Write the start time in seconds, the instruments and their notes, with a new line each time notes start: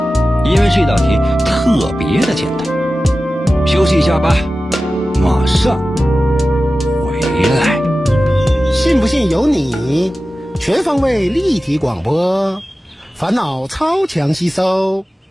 Already playing: fingered electric bass C2, tine electric piano F3 A#3 C4 D4 D#4 G4, analog synth pad A#3 F5 A#5 D6, flugelhorn D#5
0.15 fingered electric bass A#1, closed hi-hat
0.55 fingered electric bass G1, flugelhorn F5, kick, closed hi-hat
0.95 fingered electric bass C2, tine electric piano E3 A#3 C4, analog synth pad E5 C6, closed hi-hat
0.99 tine electric piano D4 G4, flugelhorn E5
1.40 closed hi-hat
1.76 flugelhorn F#4
1.81 flugelhorn G4, closed hi-hat
2.20 tine electric piano E3 A#3 C4, snare, closed hi-hat
2.24 tine electric piano D4 D#4, flugelhorn A4
2.32 tine electric piano E4
2.65 flugelhorn C5, closed hi-hat
3.05 fingered electric bass A1, flugelhorn C5, kick, closed hi-hat
3.45 fingered electric bass D2, tine electric piano F#3 A3 C4, analog synth pad A4 F#5, kick, closed hi-hat
3.49 tine electric piano D4 F#4, flugelhorn D5
3.89 closed hi-hat
4.30 kick, closed hi-hat
4.70 tine electric piano F#3 A3 C4, snare, closed hi-hat
4.74 tine electric piano D4 F4, flugelhorn A4
4.82 tine electric piano F#4
5.15 fingered electric bass C2, closed hi-hat
5.55 fingered electric bass G1, kick, closed hi-hat
5.95 tine electric piano D#3 A#3 C4, analog synth pad A#4 D5, closed hi-hat
5.99 fingered electric bass C2, tine electric piano D4 G4, flugelhorn A#4
6.39 closed hi-hat
6.80 flugelhorn A#4, closed hi-hat
7.20 tine electric piano D#3 A#3 C4, snare, closed hi-hat
7.24 tine electric piano D4 F4, flugelhorn A#4
7.44 snare
7.63 flugelhorn D5, closed hi-hat, high tom
7.85 mid tom
8.05 fingered electric bass G1, flugelhorn C5, closed hi-hat, mid tom
8.26 floor tom
8.45 fingered electric bass C2, tine electric piano F3 A#3 D4 D#4, kick, closed hi-hat
8.51 tine electric piano G4
8.89 closed hi-hat
9.30 flugelhorn A#4, closed hi-hat
9.70 tine electric piano F3 A#3 D4, cross-stick, closed hi-hat
9.74 tine electric piano D#4 F#4, flugelhorn A#4
9.82 tine electric piano G4
10.15 closed hi-hat
10.55 fingered electric bass G1, kick, closed hi-hat
10.95 fingered electric bass C2, tine electric piano E3 A#3 C4, kick, closed hi-hat
11.00 tine electric piano D4 G4, flugelhorn C5
11.40 closed hi-hat
11.80 kick, closed hi-hat
12.21 tine electric piano E3 A#3 C4, cross-stick, closed hi-hat
12.25 tine electric piano D4 G4
12.65 closed hi-hat
13.05 kick, closed hi-hat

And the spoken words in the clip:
因为这道题特别的简单。休息一下吧，马上回来。信不信由你，全方位立体广播，烦恼超强吸收，